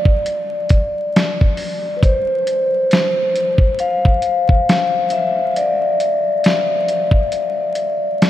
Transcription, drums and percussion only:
0.05 kick medium
0.26 closed hi-hat medium
0.69 kick medium
0.69 closed hi-hat medium
1.16 snare loud
1.16 closed hi-hat medium
1.41 kick medium
1.57 open hi-hat medium
2.03 kick loud
2.03 closed hi-hat medium
2.47 closed hi-hat medium
2.91 snare loud
2.91 closed hi-hat medium
3.35 closed hi-hat medium
3.58 kick medium
3.79 closed hi-hat medium
4.05 kick medium
4.22 closed hi-hat medium
4.49 kick medium
4.69 snare loud
4.69 closed hi-hat medium
5.10 closed hi-hat medium
5.56 closed hi-hat medium
6.00 closed hi-hat medium
6.44 snare loud
6.44 closed hi-hat medium
6.88 closed hi-hat medium
7.11 kick medium
7.32 closed hi-hat medium
7.75 closed hi-hat medium
8.22 snare loud
8.22 closed hi-hat medium

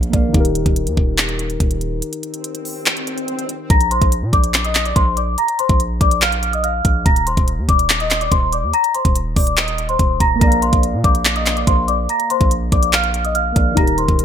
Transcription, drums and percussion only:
0.03 closed hi-hat medium
0.13 kick medium
0.13 closed hi-hat medium
0.34 kick loud
0.34 closed hi-hat medium
0.45 closed hi-hat medium
0.55 closed hi-hat medium
0.66 kick medium
0.66 closed hi-hat medium
0.76 closed hi-hat medium
0.87 closed hi-hat medium
0.97 kick medium
1.18 clap loud
1.18 closed hi-hat medium
1.29 closed hi-hat medium
1.39 closed hi-hat medium
1.50 closed hi-hat soft
1.60 kick loud
1.60 closed hi-hat medium
1.71 closed hi-hat medium
1.81 closed hi-hat medium
2.02 closed hi-hat medium
2.13 closed hi-hat medium
2.23 closed hi-hat medium
2.34 closed hi-hat medium
2.44 closed hi-hat medium
2.55 closed hi-hat medium
2.65 open hi-hat medium
2.86 clap loud
2.86 closed hi-hat medium
2.97 closed hi-hat medium
3.07 closed hi-hat medium
3.18 closed hi-hat medium
3.28 closed hi-hat medium
3.39 closed hi-hat medium
3.49 closed hi-hat medium
3.70 kick loud
3.70 closed hi-hat medium
3.81 closed hi-hat medium
3.91 closed hi-hat medium
4.02 kick medium
4.02 closed hi-hat medium
4.12 closed hi-hat medium
4.33 kick medium
4.33 closed hi-hat medium
4.44 closed hi-hat medium
4.54 clap loud
4.54 closed hi-hat medium
4.65 closed hi-hat medium
4.75 clap loud
4.75 closed hi-hat medium
4.86 closed hi-hat medium
4.96 kick loud
4.96 closed hi-hat medium
5.17 closed hi-hat medium
5.38 closed hi-hat medium
5.48 closed hi-hat medium
5.59 closed hi-hat medium
5.69 kick medium
5.69 closed hi-hat medium
5.80 closed hi-hat medium
6.01 kick medium
6.01 closed hi-hat medium
6.11 closed hi-hat medium
6.22 clap loud
6.22 closed hi-hat medium
6.32 closed hi-hat medium
6.43 closed hi-hat medium
6.53 closed hi-hat medium
6.64 closed hi-hat medium
6.85 kick medium
6.85 closed hi-hat medium
7.06 kick loud
7.06 closed hi-hat medium
7.16 closed hi-hat medium
7.27 closed hi-hat medium
7.37 kick medium
7.37 closed hi-hat medium
7.48 closed hi-hat medium
7.69 kick medium
7.69 closed hi-hat medium
7.79 closed hi-hat medium
7.90 clap loud
7.90 closed hi-hat medium
8.00 closed hi-hat medium
8.11 clap loud
8.11 closed hi-hat medium
8.21 closed hi-hat soft
8.32 kick loud
8.32 closed hi-hat medium
8.53 closed hi-hat medium
8.74 closed hi-hat medium
8.84 closed hi-hat medium
8.95 closed hi-hat medium
9.05 kick loud
9.05 closed hi-hat medium
9.16 closed hi-hat medium
9.36 kick medium
9.36 closed hi-hat soft
9.36 open hi-hat medium
9.47 closed hi-hat medium
9.57 clap loud
9.57 closed hi-hat medium
9.68 closed hi-hat medium
9.78 closed hi-hat medium
9.89 closed hi-hat soft
9.99 kick loud
9.99 closed hi-hat medium
10.20 kick medium
10.20 closed hi-hat medium
10.41 kick loud
10.41 closed hi-hat medium
10.52 closed hi-hat medium
10.62 closed hi-hat medium
10.73 kick medium
10.73 closed hi-hat medium
10.83 closed hi-hat medium
11.04 kick medium
11.04 closed hi-hat medium
11.15 closed hi-hat medium
11.25 clap loud
11.25 closed hi-hat medium
11.36 closed hi-hat medium
11.46 clap loud
11.46 closed hi-hat medium
11.57 closed hi-hat soft
11.67 kick loud
11.67 closed hi-hat medium
11.88 closed hi-hat medium
12.09 closed hi-hat medium
12.20 closed hi-hat medium
12.30 closed hi-hat medium
12.41 kick loud
12.41 closed hi-hat medium
12.51 closed hi-hat medium
12.72 kick medium
12.72 closed hi-hat medium
12.83 closed hi-hat medium
12.93 clap loud
12.93 closed hi-hat medium
13.04 closed hi-hat medium
13.14 closed hi-hat medium
13.25 closed hi-hat medium
13.35 closed hi-hat medium
13.56 kick medium
13.56 closed hi-hat medium
13.77 kick loud
13.77 closed hi-hat medium
13.87 closed hi-hat medium
13.98 closed hi-hat medium
14.08 kick medium
14.08 closed hi-hat medium
14.19 closed hi-hat medium

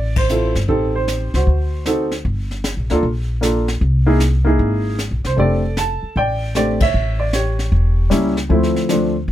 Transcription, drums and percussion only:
0.16 kick medium
0.16 ride medium
0.29 hi-hat pedal soft
0.55 snare soft
0.68 brush sweep soft
0.68 kick soft
1.08 snare soft
1.08 hi-hat pedal soft
1.34 snare soft
1.47 brush sweep soft
1.47 kick soft
1.85 snare soft
1.85 hi-hat pedal soft
2.11 snare soft
2.25 brush sweep soft
2.25 kick soft
2.51 snare soft
2.64 snare soft
2.64 hi-hat pedal medium
2.90 snare soft
3.03 brush sweep soft
3.03 kick soft
3.42 snare soft
3.42 hi-hat pedal soft
3.68 snare soft
3.81 brush sweep soft
3.81 kick soft
4.20 snare medium
4.20 hi-hat pedal medium
4.59 brush sweep soft
4.59 kick soft
4.98 snare soft
4.98 hi-hat pedal soft
5.25 snare soft
5.38 brush sweep soft
5.38 kick soft
5.77 snare soft
5.77 hi-hat pedal medium
6.16 brush sweep soft
6.16 kick soft
6.55 snare soft
6.55 hi-hat pedal soft
6.80 kick medium
6.80 ride medium
6.94 brush sweep soft
7.33 snare soft
7.33 hi-hat pedal soft
7.59 snare soft
7.72 brush sweep soft
7.72 kick soft
8.11 snare soft
8.11 hi-hat pedal soft
8.37 snare soft
8.50 brush sweep soft
8.50 kick soft
8.63 snare soft
8.76 snare soft
8.89 snare soft
8.89 hi-hat pedal soft
9.28 brush sweep soft
9.28 kick soft

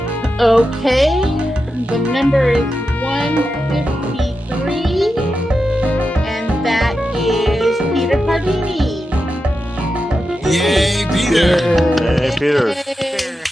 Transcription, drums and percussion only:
0.08 high timbale medium
0.08 short guiro medium
0.24 bombo low medium
0.24 high timbale medium
0.24 long guiro medium
0.57 bombo rim medium
0.57 high conga medium
0.57 high timbale medium
0.57 short guiro medium
0.73 high timbale medium
0.73 short guiro medium
0.90 high timbale medium
0.90 long guiro medium
1.23 bombo low medium
1.23 bombo rim medium
1.23 high conga medium
1.23 high timbale medium
1.23 low timbale medium
1.23 short guiro medium
1.39 high timbale medium
1.39 short guiro medium
1.56 bombo low medium
1.56 high timbale medium
1.56 long guiro medium
1.89 bombo rim medium
1.89 high conga medium
1.89 high timbale medium
1.89 short guiro medium
2.05 high timbale medium
2.05 short guiro medium
2.22 high timbale medium
2.22 long guiro medium
2.54 bombo low medium
2.54 bombo rim medium
2.54 high conga medium
2.54 high timbale medium
2.54 low timbale medium
2.54 short guiro medium
2.72 high timbale medium
2.72 short guiro medium
2.88 bombo low medium
2.88 high timbale medium
2.88 long guiro medium
3.20 bombo rim medium
3.20 high conga medium
3.20 high timbale medium
3.20 short guiro medium
3.37 high timbale medium
3.37 short guiro medium
3.53 high timbale medium
3.53 long guiro medium
3.70 high conga loud
3.70 high timbale medium
3.86 bombo low medium
3.86 bombo rim medium
3.86 low conga medium
3.86 low timbale medium
3.86 short guiro medium
4.02 low conga medium
4.02 low timbale medium
4.02 short guiro medium
4.19 bombo low medium
4.19 bombo rim medium
4.19 cowbell loud
4.19 high conga soft
4.19 long guiro medium
4.52 bombo rim medium
4.52 high conga medium
4.52 short guiro medium
4.67 bombo rim medium
4.67 short guiro medium
4.85 bombo low medium
4.85 bombo rim medium
4.85 cowbell medium
4.85 high conga soft
4.85 low conga medium
4.85 long guiro medium
5.17 bombo rim medium
5.17 high conga medium
5.17 low conga medium
5.17 short guiro medium
5.33 bombo rim medium
5.33 short guiro medium
5.49 bombo low loud
5.49 bombo rim medium
5.49 cowbell loud
5.49 high conga soft
5.49 long guiro medium
5.83 bombo rim medium
5.83 high conga medium
5.83 short guiro medium
6.00 bombo rim medium
6.00 short guiro medium
6.15 bombo low medium
6.15 bombo rim medium
6.15 cowbell medium
6.15 high conga soft
6.15 low conga medium
6.15 long guiro medium
6.48 bombo low medium
6.48 bombo rim medium
6.48 high conga medium
6.48 low conga medium
6.48 low timbale medium
6.48 short guiro medium
6.65 bombo rim medium
6.65 short guiro medium
6.81 bombo low loud
6.81 bombo rim medium
6.81 cowbell loud
6.81 high conga soft
6.81 low conga medium
6.81 long guiro medium
7.14 bombo rim medium
7.14 high conga medium
7.14 short guiro medium
7.30 bombo rim medium
7.30 short guiro medium
7.46 bombo low medium
7.46 bombo rim medium
7.46 cowbell medium
7.46 high conga soft
7.46 low conga medium
7.46 long guiro medium
7.80 bombo rim medium
7.80 high conga medium
7.80 low timbale medium
7.80 short guiro medium
7.97 bombo rim medium
7.97 short guiro medium
8.13 bombo low medium
8.13 bombo rim loud
8.13 cowbell loud
8.13 high conga soft
8.13 low conga medium
8.13 long guiro medium
8.46 bombo rim medium
8.46 high conga medium
8.46 short guiro medium
8.62 bombo rim medium
8.62 short guiro medium
8.79 bombo low medium
8.79 bombo rim medium
8.79 cowbell medium
8.79 high conga soft
8.79 low conga medium
8.79 long guiro medium
9.12 bombo low medium
9.12 bombo rim medium
9.12 high conga medium
9.12 low conga medium
9.12 low timbale medium
9.12 short guiro medium
9.28 bombo rim medium
9.28 short guiro medium
9.45 bombo low medium
9.45 bombo rim medium
9.45 cowbell loud
9.45 high conga soft
9.45 long guiro medium
9.78 bombo rim medium
9.78 high conga medium
9.78 short guiro medium
9.95 bombo rim medium
9.95 short guiro medium
10.10 bombo low medium
10.10 bombo rim medium
10.10 cowbell medium
10.10 high conga soft
10.10 low conga medium
10.10 long guiro medium
10.44 bombo rim medium
10.44 high conga medium
10.44 low conga medium
10.44 short guiro medium
10.60 bombo rim medium
10.60 short guiro medium
10.76 bombo low medium
10.76 bombo rim medium
10.76 cowbell loud
10.76 high conga soft
10.76 low conga medium
10.76 long guiro medium
11.09 bombo rim medium
11.09 high conga medium
11.09 short guiro medium
11.26 bombo rim medium
11.26 short guiro medium
11.42 bombo low medium
11.42 bombo rim medium
11.42 cowbell medium
11.42 high conga soft
11.42 low conga medium
11.42 long guiro medium
11.75 bombo rim medium
11.75 high conga medium
11.75 short guiro medium
11.92 bombo rim medium
11.92 short guiro medium
12.07 bombo low medium
12.07 bombo rim loud
12.07 cowbell loud
12.07 high conga soft
12.07 long guiro medium

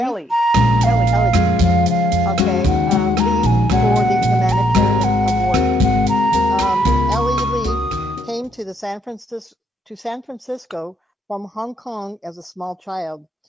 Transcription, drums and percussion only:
0.54 kick medium
0.54 cross-stick medium
0.54 closed hi-hat medium
0.81 closed hi-hat soft
1.07 closed hi-hat soft
1.33 kick soft
1.33 cross-stick medium
1.33 closed hi-hat soft
1.59 kick medium
1.59 closed hi-hat medium
1.86 closed hi-hat soft
2.12 closed hi-hat soft
2.38 kick soft
2.38 cross-stick medium
2.38 closed hi-hat soft
2.64 kick medium
2.64 closed hi-hat medium
2.91 closed hi-hat soft
3.17 cross-stick medium
3.17 closed hi-hat soft
3.43 kick soft
3.43 closed hi-hat soft
3.70 kick medium
3.70 cross-stick medium
3.70 closed hi-hat medium
3.96 closed hi-hat soft
4.23 closed hi-hat soft
4.49 kick soft
4.49 closed hi-hat soft
4.75 kick medium
4.75 cross-stick medium
4.75 closed hi-hat medium
5.01 closed hi-hat soft
5.28 closed hi-hat soft
5.54 kick soft
5.54 cross-stick medium
5.54 closed hi-hat soft
5.80 kick medium
5.80 closed hi-hat medium
6.07 closed hi-hat soft
6.33 closed hi-hat soft
6.59 kick soft
6.59 cross-stick medium
6.59 closed hi-hat soft
6.85 kick medium
6.85 closed hi-hat medium
7.12 closed hi-hat soft
7.38 cross-stick medium
7.38 closed hi-hat soft
7.64 kick soft
7.64 closed hi-hat soft
7.91 kick medium
7.91 cross-stick medium
7.91 closed hi-hat medium
8.17 closed hi-hat soft
8.44 closed hi-hat soft
8.70 kick soft
8.70 closed hi-hat soft

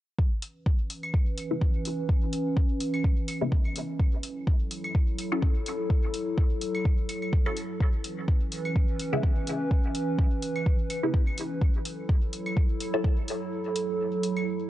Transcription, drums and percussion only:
0.19 kick loud
0.42 open hi-hat medium
0.66 kick loud
0.90 open hi-hat medium
1.03 claves medium
1.14 kick loud
1.38 open hi-hat medium
1.61 kick loud
1.85 open hi-hat medium
2.09 kick loud
2.33 open hi-hat medium
2.57 kick loud
2.80 open hi-hat medium
2.94 claves medium
3.04 kick loud
3.28 open hi-hat medium
3.28 claves medium
3.52 kick loud
3.65 claves medium
3.76 open hi-hat medium
4.00 kick loud
4.23 open hi-hat medium
4.47 kick loud
4.71 open hi-hat medium
4.84 claves medium
4.95 kick loud
5.18 open hi-hat medium
5.42 kick loud
5.66 open hi-hat medium
5.90 kick loud
6.14 open hi-hat medium
6.38 kick loud
6.61 open hi-hat medium
6.75 claves medium
6.85 kick loud
7.09 open hi-hat medium
7.09 claves medium
7.22 claves medium
7.33 kick loud
7.46 claves medium
7.57 open hi-hat medium
7.80 kick loud
8.04 open hi-hat medium
8.28 kick loud
8.52 open hi-hat medium
8.65 claves medium
8.76 kick loud
9.00 open hi-hat medium
9.23 kick loud
9.47 open hi-hat medium
9.71 kick loud
9.95 open hi-hat medium
10.19 kick loud
10.42 open hi-hat medium
10.56 claves medium
10.66 kick loud
10.90 open hi-hat medium
10.90 claves medium
11.14 kick loud
11.27 claves medium
11.38 open hi-hat medium
11.61 kick loud
11.85 open hi-hat medium
12.09 kick loud
12.33 open hi-hat medium
12.46 claves medium
12.57 kick loud
12.80 open hi-hat medium
13.04 kick loud
13.28 open hi-hat medium
13.76 open hi-hat medium
14.23 open hi-hat medium
14.37 claves medium

